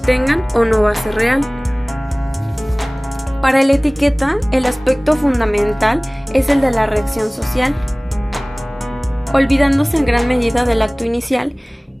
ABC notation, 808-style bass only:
X:1
M:4/4
L:1/16
Q:1/4=130
K:E
V:1 name="808-style bass" clef=bass
E,,,3 E,,,2 B,,, E,,,4 D,,,2 E,,,2 A,,,2- | A,,,2 A,,,2 A,,3/2 A,,,3/2 A,,,4- A,,, A,,,2 z2 | G,,,2 B,,, G,,,3 G,,,8 F,,,2- | F,,,6- F,,, F,,,4- F,,, F,,,2 z2 |
E,,,3 E,,,2 B,,, E,,,4 D,,,2 E,,,2 A,,,2- | A,,,2 A,,,2 A,,3/2 A,,,3/2 A,,,4- A,,, A,,,2 z2 |]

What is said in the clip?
tengan o no base real. Para la etiqueta, el aspecto fundamental es el de la reacción social, olvidándose en gran medida del acto inicial